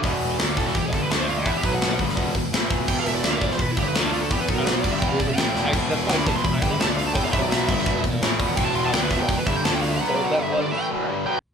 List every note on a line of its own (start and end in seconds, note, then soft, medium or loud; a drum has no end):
0.03 0.37 E1 loud
0.03 0.39 E2 loud
0.03 0.38 B2 loud
0.03 0.39 E3 loud
0.03 kick loud
0.03 open hi-hat medium
0.21 open hi-hat medium
0.38 0.56 D2 loud
0.38 0.56 D3 medium
0.38 0.57 A3 medium
0.38 0.57 D4 loud
0.38 snare loud
0.38 open hi-hat medium
0.56 0.74 E1 medium
0.56 0.74 E2 medium
0.56 0.74 B2 loud
0.56 0.75 E3 loud
0.56 0.66 A4 medium
0.56 kick loud
0.56 snare soft
0.56 open hi-hat medium
0.66 0.75 F#4 medium
0.66 snare soft
0.75 0.92 E1 medium
0.75 0.89 E2 medium
0.75 0.90 B2 medium
0.75 0.84 G4 medium
0.75 kick loud
0.75 open hi-hat medium
0.86 0.93 G#4 medium
0.92 1.09 G1 medium
0.92 1.10 G2 medium
0.92 1.09 D3 loud
0.92 1.11 G3 loud
0.92 1.02 A4 loud
0.92 kick loud
0.92 open hi-hat medium
1.02 1.11 B4 medium
1.10 1.44 D2 medium
1.10 1.45 D3 medium
1.10 1.46 A3 medium
1.10 1.46 D4 loud
1.10 1.20 A4 medium
1.10 snare loud
1.10 open hi-hat medium
1.20 1.28 C5 medium
1.28 1.37 F5 loud
1.28 open hi-hat medium
1.38 1.47 D#5 loud
1.46 1.63 E2 loud
1.46 1.63 E3 medium
1.46 1.63 B3 loud
1.46 1.64 E4 loud
1.46 1.55 E5 loud
1.46 kick loud
1.46 open hi-hat medium
1.57 1.65 G4 medium
1.63 1.97 B1 loud
1.63 1.99 B2 medium
1.63 1.99 F#3 medium
1.63 1.99 B3 loud
1.63 1.73 B4 medium
1.63 kick loud
1.63 open hi-hat medium
1.75 1.99 F#5 medium
1.81 snare loud
1.81 open hi-hat medium
1.99 2.16 G1 medium
1.99 2.15 G2 medium
1.99 2.16 D3 loud
1.99 2.17 G3 loud
1.99 kick loud
1.99 open hi-hat medium
2.09 snare soft
2.16 2.34 E1 loud
2.16 2.34 E2 loud
2.16 2.34 B2 medium
2.16 2.34 E3 medium
2.16 kick loud
2.16 open hi-hat medium
2.35 2.52 E1 medium
2.35 2.50 E2 medium
2.35 2.50 B2 medium
2.35 kick medium
2.35 open hi-hat medium
2.52 2.69 A1 medium
2.52 2.70 A2 loud
2.52 2.71 E3 medium
2.52 2.71 A3 loud
2.52 snare loud
2.52 open hi-hat medium
2.71 2.87 E1 medium
2.71 2.87 E2 loud
2.71 2.87 B2 loud
2.71 2.88 E3 loud
2.71 kick loud
2.71 open hi-hat medium
2.88 3.21 E1 loud
2.88 3.23 E2 loud
2.88 3.23 B2 loud
2.88 3.23 E3 loud
2.88 2.97 G5 medium
2.88 kick loud
2.88 crash loud
2.99 3.07 F5 medium
3.06 3.15 E5 loud
3.06 open hi-hat medium
3.15 3.24 D5 loud
3.23 3.41 D2 loud
3.23 3.41 D3 medium
3.23 3.41 A3 loud
3.23 3.42 D4 loud
3.23 3.32 E5 medium
3.23 snare loud
3.23 open hi-hat medium
3.32 3.37 F5 loud
3.38 3.58 E1 loud
3.38 3.57 E2 loud
3.38 3.58 B2 loud
3.38 3.43 E5 medium
3.38 kick loud
3.38 open hi-hat medium
3.42 3.59 E3 loud
3.42 3.51 D5 loud
3.51 3.62 C5 medium
3.51 snare soft
3.58 3.76 E1 medium
3.58 3.73 E2 medium
3.58 3.74 B2 medium
3.58 kick medium
3.58 open hi-hat medium
3.62 3.70 B4 medium
3.71 3.79 E4 medium
3.77 3.94 G1 medium
3.77 3.94 G2 loud
3.77 3.93 D3 loud
3.77 3.95 G3 loud
3.77 3.87 G4 medium
3.77 kick loud
3.77 open hi-hat medium
3.88 3.96 B4 loud
3.94 4.28 D2 medium
3.94 4.30 D3 medium
3.94 4.30 A3 medium
3.94 4.30 D4 medium
3.94 4.04 A4 medium
3.94 snare loud
3.94 open hi-hat medium
4.04 4.13 D4 medium
4.13 4.22 F4 medium
4.13 open hi-hat medium
4.21 4.30 A4 loud
4.31 4.47 E2 medium
4.31 4.48 E3 loud
4.31 4.48 B3 loud
4.31 4.49 E4 loud
4.31 4.40 G4 medium
4.31 kick loud
4.31 open hi-hat medium
4.40 4.49 B4 loud
4.48 4.82 B1 loud
4.48 4.84 B2 loud
4.48 4.84 F#3 medium
4.48 4.84 B3 loud
4.48 4.56 A4 medium
4.48 kick loud
4.48 open hi-hat medium
4.56 4.65 A#4 medium
4.66 4.75 B4 medium
4.66 snare loud
4.66 open hi-hat medium
4.73 4.82 C5 medium
4.82 5.01 G1 medium
4.82 5.02 G2 loud
4.82 5.02 D3 loud
4.82 5.02 G3 loud
4.82 4.92 D5 medium
4.82 kick loud
4.82 crash medium
4.92 4.99 E5 medium
5.00 5.19 E1 loud
5.00 5.19 E2 medium
5.00 5.19 B2 loud
5.00 5.20 E3 loud
5.00 5.09 G5 medium
5.00 kick loud
5.09 5.19 F5 medium
5.19 5.36 E1 medium
5.19 5.34 E2 medium
5.19 5.34 B2 medium
5.19 5.28 D5 loud
5.19 kick medium
5.19 open hi-hat medium
5.27 5.37 E5 medium
5.37 5.54 A1 medium
5.37 5.55 A2 medium
5.37 5.55 E3 medium
5.37 5.55 A3 medium
5.37 5.73 G5 loud
5.37 snare loud
5.37 open hi-hat medium
5.55 5.72 E1 medium
5.55 5.72 E2 loud
5.55 5.73 B2 loud
5.55 5.73 E3 loud
5.55 snare medium
5.73 6.06 E1 loud
5.73 6.08 E2 loud
5.73 6.08 B2 loud
5.73 6.09 E3 loud
5.73 kick loud
5.73 crash loud
5.91 open hi-hat medium
6.08 6.25 D2 loud
6.08 6.26 D3 medium
6.08 6.26 A3 medium
6.08 6.27 D4 loud
6.08 6.17 G5 medium
6.08 snare loud
6.08 open hi-hat medium
6.18 6.26 B5 medium
6.26 6.43 E1 medium
6.26 6.44 E2 medium
6.26 6.44 B2 medium
6.26 6.44 E3 medium
6.26 6.36 A5 loud
6.26 kick loud
6.26 snare soft
6.26 open hi-hat medium
6.36 6.45 C6 loud
6.36 snare soft
6.44 6.61 E1 medium
6.44 6.59 E2 medium
6.44 6.59 B2 medium
6.44 6.53 B5 medium
6.44 kick medium
6.44 open hi-hat medium
6.54 6.62 E5 medium
6.62 6.79 G1 loud
6.62 6.79 G2 medium
6.62 6.77 D3 loud
6.62 6.79 G3 loud
6.62 6.71 G5 loud
6.62 kick loud
6.62 open hi-hat medium
6.71 6.80 B5 loud
6.79 7.13 D2 medium
6.79 7.14 D3 loud
6.79 7.14 A3 loud
6.79 7.15 D4 medium
6.79 6.89 A5 loud
6.79 snare loud
6.79 open hi-hat medium
6.90 6.97 D5 medium
6.97 7.06 F5 medium
6.97 open hi-hat medium
7.07 7.14 A5 loud
7.14 7.32 E2 medium
7.14 7.32 E3 loud
7.14 7.33 B3 loud
7.14 7.33 E4 loud
7.14 7.24 G5 medium
7.14 kick loud
7.14 open hi-hat medium
7.24 7.33 F5 medium
7.32 7.66 B1 loud
7.32 7.68 B2 medium
7.32 7.68 F#3 medium
7.32 7.68 B3 loud
7.32 7.42 E5 medium
7.32 kick loud
7.32 open hi-hat medium
7.42 7.51 D5 medium
7.51 8.01 E5 medium
7.51 snare loud
7.51 open hi-hat medium
7.67 7.85 G1 medium
7.67 7.85 G2 loud
7.67 7.85 D3 loud
7.67 7.86 G3 loud
7.67 kick loud
7.67 crash medium
7.79 snare soft
7.85 8.03 E1 loud
7.85 8.03 E2 medium
7.85 8.03 B2 loud
7.85 8.04 E3 loud
7.85 kick loud
8.04 8.21 E1 medium
8.04 8.19 E2 medium
8.04 8.19 B2 medium
8.04 kick medium
8.04 open hi-hat medium
8.22 8.39 A1 loud
8.22 8.39 A2 loud
8.22 8.39 E3 loud
8.22 8.40 A3 medium
8.22 snare loud
8.22 open hi-hat medium
8.39 8.56 E1 loud
8.39 8.56 E2 loud
8.39 8.57 B2 loud
8.39 8.57 E3 loud
8.39 kick loud
8.39 open hi-hat medium
8.47 8.56 F#5 loud
8.57 8.91 E1 loud
8.57 8.93 E2 loud
8.57 8.93 B2 loud
8.57 8.93 E3 loud
8.57 8.65 G5 medium
8.57 kick loud
8.57 crash medium
8.65 8.75 A5 loud
8.75 8.84 C6 loud
8.75 open hi-hat medium
8.84 8.93 A5 loud
8.93 9.10 D2 loud
8.93 9.10 D3 medium
8.93 9.11 A3 loud
8.93 9.11 D4 loud
8.93 9.02 G5 loud
8.93 snare loud
8.93 open hi-hat medium
9.02 9.11 B4 medium
9.10 9.27 E1 loud
9.10 9.28 E2 loud
9.10 9.28 B2 loud
9.10 9.29 E3 loud
9.10 9.20 E5 loud
9.10 kick loud
9.10 snare soft
9.10 open hi-hat medium
9.19 9.28 G5 medium
9.28 9.45 E1 medium
9.28 9.43 E2 medium
9.28 9.43 B2 medium
9.28 9.38 G5 medium
9.28 kick loud
9.28 open hi-hat medium
9.37 9.46 B4 medium
9.46 9.63 G1 loud
9.46 9.64 G2 loud
9.46 9.64 D3 loud
9.46 9.65 G3 loud
9.46 9.56 E5 loud
9.46 kick loud
9.46 open hi-hat medium
9.56 9.64 G5 medium
9.64 9.97 D2 medium
9.64 10.00 D3 medium
9.64 10.00 A3 loud
9.64 10.01 D4 loud
9.64 9.73 A5 loud
9.64 snare loud
9.64 open hi-hat medium
9.73 9.81 G5 medium
9.82 9.91 F5 loud
9.82 open hi-hat medium
9.91 9.99 E5 loud
9.99 10.37 B2 loud
9.99 10.37 F#3 loud
9.99 10.36 B3 loud
9.99 10.08 F#5 loud
10.08 10.16 B4 medium
10.16 10.26 D5 loud
10.24 10.34 F#5 medium
10.34 10.71 G2 loud
10.34 10.71 D3 medium
10.34 10.71 G3 loud
10.34 10.42 G5 loud
10.42 10.52 E5 medium
10.52 10.61 C5 loud
10.62 10.71 D5 medium
10.71 10.89 A2 medium
10.71 10.89 E3 loud
10.71 10.90 A3 loud
10.71 10.81 E5 medium
10.81 10.86 G5 loud
10.90 11.07 E2 medium
10.90 11.07 B2 loud
10.90 11.07 E3 loud
11.07 11.24 G2 medium
11.07 11.24 D3 medium
11.07 11.25 G3 medium
11.26 11.39 B2 medium
11.26 11.39 F#3 loud
11.26 11.39 B3 loud
11.26 11.39 G5 loud